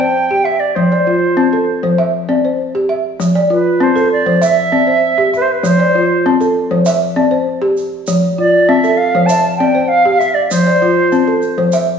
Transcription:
0.00 0.15 C4 medium
0.00 0.46 C5 medium
0.00 0.31 D5 medium
0.00 0.46 G5 medium
0.31 0.61 G4 medium
0.45 0.61 E5 medium
0.45 0.91 E5 medium
0.60 0.77 D5 medium
0.75 1.07 F3 medium
0.75 1.98 C5 medium
0.92 1.37 D5 medium
1.07 1.53 F4 medium
1.37 1.68 C4 medium
1.53 1.98 A4 medium
1.83 1.98 F3 medium
1.83 2.14 C5 medium
1.98 2.44 E5 medium
2.29 2.59 C4 medium
2.29 2.75 D5 medium
2.45 2.90 C5 soft
2.75 3.05 G4 medium
2.89 3.35 E5 medium
3.20 3.51 F3 medium
3.20 shaker medium
3.35 3.81 D5 medium
3.50 3.96 F4 medium
3.50 3.84 B4 medium
3.80 4.11 C4 medium
3.80 4.11 C5 medium
3.96 4.42 A4 medium
3.96 shaker soft
4.12 4.40 D5 medium
4.26 4.42 F3 medium
4.26 4.57 C5 medium
4.42 4.88 E5 medium
4.42 5.30 E5 loud
4.42 shaker medium
4.72 5.03 C4 medium
4.72 5.18 D5 medium
4.87 5.33 C5 medium
5.18 5.49 G4 medium
5.34 5.43 B4 medium
5.34 5.79 E5 medium
5.34 shaker soft
5.42 5.53 C5 medium
5.52 5.68 B4 medium
5.63 5.94 F3 medium
5.63 6.26 C5 medium
5.63 shaker medium
5.79 6.25 D5 medium
5.95 6.41 F4 medium
6.26 6.56 C4 medium
6.41 6.86 A4 medium
6.41 shaker soft
6.71 6.86 F3 medium
6.71 7.01 C5 medium
6.86 7.32 E5 medium
6.86 shaker medium
7.16 7.47 C4 medium
7.16 7.62 D5 medium
7.31 7.77 C5 medium
7.62 7.92 G4 medium
7.77 shaker soft
8.07 8.38 F3 medium
8.07 shaker medium
8.38 8.84 F4 soft
8.38 8.70 D5 medium
8.69 8.99 C4 medium
8.69 8.99 E5 medium
8.84 9.29 A4 medium
8.84 shaker soft
8.97 9.28 F5 medium
9.15 9.30 F3 medium
9.15 9.45 C5 medium
9.26 9.75 E5 medium
9.26 9.57 A5 medium
9.26 shaker medium
9.57 9.91 C4 medium
9.57 10.06 D5 medium
9.57 9.90 G5 medium
9.75 10.21 C5 soft
9.88 10.20 F5 medium
10.05 10.36 G4 medium
10.19 10.36 E5 loud
10.19 10.67 E5 medium
10.19 shaker soft
10.34 10.50 D5 medium
10.51 10.82 F3 medium
10.51 11.69 C5 medium
10.51 shaker medium
10.66 11.12 D5 medium
10.82 11.28 F4 medium
11.12 11.43 C4 medium
11.12 shaker soft
11.28 11.73 A4 medium
11.42 shaker soft
11.58 11.73 F3 medium
11.58 11.89 C5 medium
11.72 11.99 E5 medium
11.72 shaker medium

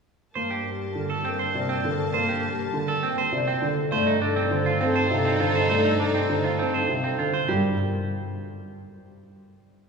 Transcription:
0.35 3.76 G2 medium
0.35 3.73 A#3 medium
0.35 0.55 A#3 medium
0.35 0.57 A#4 soft
0.35 0.55 A#4 medium
0.35 0.55 C5 medium
0.35 3.73 A5 medium
0.51 0.70 G4 medium
0.65 0.85 G4 medium
0.65 0.88 A#4 soft
0.95 1.14 D3 medium
0.95 1.19 A#4 medium
1.10 1.29 A4 medium
1.25 1.44 C4 medium
1.25 1.50 A#4 medium
1.25 1.44 G5 medium
1.39 1.59 C5 medium
1.54 1.74 C3 medium
1.54 1.74 D5 medium
1.60 1.81 A#4 medium
1.69 1.88 C4 medium
1.84 2.03 D3 medium
1.84 2.03 A4 medium
1.91 2.13 A#4 medium
2.13 2.33 A#3 medium
2.13 2.33 A#4 medium
2.13 2.33 C5 medium
2.22 2.44 A#4 medium
2.29 2.48 G4 medium
2.44 2.63 G4 medium
2.53 2.75 A#4 medium
2.73 2.93 D3 medium
2.85 3.07 A4 medium
2.85 3.06 A#4 medium
3.03 3.22 C4 medium
3.03 3.22 G5 medium
3.16 3.37 A#4 medium
3.16 3.37 C5 medium
3.32 3.52 C3 medium
3.32 3.52 D5 medium
3.47 3.67 C4 loud
3.47 3.68 A#4 soft
3.62 3.81 D3 medium
3.62 3.82 A4 medium
3.91 7.32 G2 medium
3.91 4.11 A3 loud
3.91 7.30 D#4 medium
3.91 4.14 A4 soft
3.91 7.30 A4 medium
3.91 4.11 C5 medium
3.91 4.11 D5 loud
4.07 4.21 D#4 medium
4.21 4.36 D4 medium
4.21 4.41 A4 medium
4.21 4.45 A4 medium
4.36 4.56 C4 loud
4.51 4.71 D3 medium
4.51 4.76 A4 medium
4.51 4.71 C5 medium
4.66 4.85 F4 medium
4.81 5.00 C4 medium
4.81 5.00 A5 medium
4.85 5.07 A4 medium
4.96 5.15 C5 medium
5.11 5.30 C3 medium
5.11 5.30 F5 medium
5.16 5.38 A4 medium
5.25 5.45 C4 medium
5.40 5.60 D3 medium
5.40 5.60 F4 medium
5.40 5.60 C5 medium
5.47 5.69 A4 medium
5.55 5.69 C5 medium
5.70 5.89 A3 medium
5.70 5.89 C5 medium
5.70 5.89 D5 medium
5.78 6.00 A4 medium
5.85 5.99 D#4 medium
6.00 6.14 D4 medium
6.00 6.19 A4 medium
6.09 6.31 A4 medium
6.14 6.34 C4 medium
6.29 6.49 D3 medium
6.29 6.49 C5 medium
6.40 6.62 A4 medium
6.44 6.64 F4 medium
6.59 6.79 C4 medium
6.59 6.78 A5 medium
6.71 6.93 A4 soft
6.71 6.93 C5 medium
6.88 7.08 C3 medium
6.88 7.08 F5 medium
7.02 7.23 C4 medium
7.02 7.24 A4 soft
7.19 7.38 D3 medium
7.19 7.38 F4 medium
7.19 7.38 C5 medium
7.34 7.53 C5 medium
7.48 7.76 G2 medium
7.48 7.76 G3 medium
7.48 7.76 G4 medium
7.48 7.76 A#4 medium

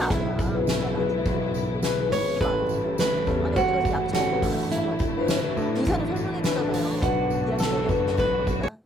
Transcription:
0.00 0.09 B3 medium
0.00 0.12 C#4 medium
0.00 0.12 D4 medium
0.00 0.12 F#4 medium
0.00 0.10 B4 medium
0.00 0.12 C#5 medium
0.09 0.93 B1 loud
0.09 0.92 B2 medium
0.09 2.38 B2 medium
0.09 2.39 E3 medium
0.09 2.38 G#3 medium
0.09 0.43 B3 medium
0.09 0.43 E4 medium
0.09 2.38 E4 medium
0.09 0.65 E4 medium
0.09 0.43 G#4 medium
0.09 0.43 B4 medium
0.09 kick loud
0.09 hi-hat pedal medium
0.09 ride medium
0.26 ride soft
0.39 kick loud
0.39 ride medium
0.39 tambourine medium
0.54 0.87 B3 medium
0.54 0.87 E4 medium
0.54 0.87 G#4 medium
0.54 0.87 B4 medium
0.54 ride soft
0.67 1.80 E4 medium
0.67 snare loud
0.67 ride medium
0.67 tambourine medium
0.85 ride soft
0.96 1.24 B1 medium
0.96 1.63 B3 medium
0.96 1.63 E4 medium
0.96 1.63 G#4 medium
0.96 1.63 B4 medium
0.96 ride medium
1.13 ride soft
1.25 2.08 B1 medium
1.25 kick loud
1.25 ride medium
1.25 tambourine medium
1.54 ride medium
1.54 tambourine medium
1.71 ride soft
1.82 1.95 B3 medium
1.82 1.95 E4 medium
1.82 1.95 G#4 medium
1.82 1.96 B4 loud
1.82 snare medium
1.82 ride medium
1.82 tambourine medium
1.99 2.31 B3 medium
1.99 2.32 E4 medium
1.99 2.32 G#4 medium
1.99 2.32 B4 medium
2.11 2.38 G#1 loud
2.11 2.40 C#5 loud
2.11 open hi-hat medium
2.11 ride medium
2.11 tambourine soft
2.28 ride soft
2.40 3.23 A1 loud
2.40 3.24 A2 medium
2.40 4.41 C#3 medium
2.40 4.41 G3 medium
2.40 6.98 A3 medium
2.40 2.74 C#4 medium
2.40 2.74 E4 medium
2.40 6.98 E4 medium
2.40 2.74 G4 medium
2.40 2.74 A4 medium
2.40 2.98 B4 loud
2.40 kick loud
2.40 hi-hat pedal medium
2.57 ride soft
2.69 ride medium
2.69 tambourine medium
2.85 3.18 C#4 medium
2.85 3.18 E4 medium
2.85 3.18 G4 medium
2.85 3.18 A4 medium
2.85 ride soft
2.98 3.58 B4 medium
2.98 snare loud
2.98 ride medium
2.98 tambourine medium
3.15 ride soft
3.26 3.54 E2 medium
3.26 3.94 G3 medium
3.26 3.93 C#4 medium
3.26 3.94 E4 medium
3.26 3.94 A4 medium
3.26 kick medium
3.26 ride medium
3.26 tambourine soft
3.44 ride soft
3.56 4.39 A1 loud
3.56 4.10 F#4 loud
3.56 kick loud
3.56 ride medium
3.56 tambourine soft
3.73 ride soft
3.85 kick loud
3.85 ride medium
3.85 tambourine medium
4.01 ride soft
4.13 4.26 C#4 medium
4.13 4.26 E4 medium
4.13 4.71 F#4 medium
4.13 4.26 G4 medium
4.13 4.26 A4 medium
4.13 snare medium
4.13 ride medium
4.13 tambourine medium
4.30 4.43 C#4 medium
4.30 4.42 E4 medium
4.30 4.43 G4 medium
4.30 4.43 B4 medium
4.42 4.96 A1 loud
4.42 5.25 A2 medium
4.42 8.68 D3 medium
4.42 7.00 F#3 medium
4.42 5.00 D4 medium
4.42 5.01 E4 medium
4.42 5.01 F#4 medium
4.42 5.01 A4 medium
4.42 kick medium
4.42 open hi-hat medium
4.42 ride medium
4.42 tambourine soft
4.59 ride soft
4.71 5.25 E4 medium
4.71 hi-hat pedal medium
4.71 ride medium
4.88 ride soft
4.99 kick loud
4.99 ride medium
4.99 tambourine medium
5.16 5.49 D4 medium
5.16 5.49 E4 medium
5.16 5.49 F#4 medium
5.16 5.49 B4 medium
5.16 ride soft
5.28 6.41 E4 medium
5.28 snare loud
5.28 ride medium
5.28 tambourine medium
5.57 5.84 A2 medium
5.57 6.24 D4 medium
5.57 6.24 E4 medium
5.57 6.24 F#4 medium
5.57 6.24 A4 medium
5.57 ride soft
5.57 tambourine soft
5.74 snare soft
5.74 ride soft
5.86 6.69 A1 loud
5.86 kick loud
5.86 ride medium
5.86 tambourine soft
6.03 ride soft
6.16 ride medium
6.16 tambourine medium
6.32 ride soft
6.43 6.56 D4 medium
6.43 6.56 E4 medium
6.43 6.56 F#4 medium
6.43 6.56 B4 medium
6.43 snare loud
6.43 ride medium
6.43 tambourine medium
6.59 6.92 D4 medium
6.59 6.92 E4 medium
6.59 6.92 F#4 medium
6.59 6.92 A4 medium
6.59 ride soft
6.73 7.00 A1 medium
6.73 open hi-hat medium
6.73 ride medium
6.73 tambourine soft
6.90 ride soft
7.02 7.85 B1 loud
7.02 7.85 B2 medium
7.02 8.68 F#3 medium
7.02 7.35 B3 medium
7.02 8.68 B3 medium
7.02 7.36 D4 medium
7.02 7.36 F#4 medium
7.02 7.62 F#4 medium
7.02 8.68 F#4 medium
7.02 7.36 B4 medium
7.02 kick loud
7.02 hi-hat pedal medium
7.02 ride medium
7.30 ride medium
7.30 tambourine medium
7.47 7.79 B3 medium
7.47 7.79 D4 medium
7.47 7.80 F#4 medium
7.47 7.80 A4 medium
7.47 ride soft
7.59 8.19 A4 medium
7.59 snare loud
7.59 ride medium
7.59 tambourine medium
7.77 ride soft
7.88 8.16 F#1 medium
7.88 8.55 B3 medium
7.88 8.55 D4 medium
7.88 8.55 F#4 medium
7.88 8.55 B4 medium
7.88 kick medium
7.88 ride medium
7.88 tambourine soft
8.06 snare soft
8.06 ride soft
8.17 8.68 B1 medium
8.17 8.60 B4 loud
8.17 kick medium
8.17 ride medium
8.17 tambourine soft
8.36 ride soft
8.47 kick medium
8.47 ride medium
8.47 tambourine medium
8.63 8.68 C#5 loud
8.63 ride soft

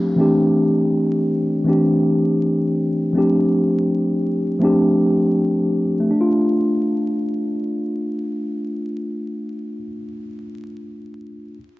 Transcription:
0.00 0.20 F3 medium
0.00 0.17 A3 medium
0.00 0.18 C4 medium
0.00 0.20 D4 medium
0.00 0.19 G4 medium
0.16 1.25 E3 medium
0.16 1.25 A3 medium
0.16 1.26 C4 medium
0.16 1.26 D4 medium
0.21 1.27 G4 medium
1.64 2.73 E3 medium
1.64 2.73 A3 medium
1.64 2.74 C4 medium
1.68 2.75 D4 medium
1.68 2.75 G4 medium
3.13 4.21 F3 medium
3.13 4.22 A3 medium
3.13 4.23 C4 medium
3.17 4.23 D4 medium
3.17 4.24 G4 medium
4.59 5.68 F3 medium
4.59 5.69 A3 medium
4.59 5.70 C4 medium
4.59 5.70 D4 medium
4.65 5.71 G4 medium
6.00 9.77 A3 medium
6.11 9.88 D4 medium
6.21 9.98 F4 medium

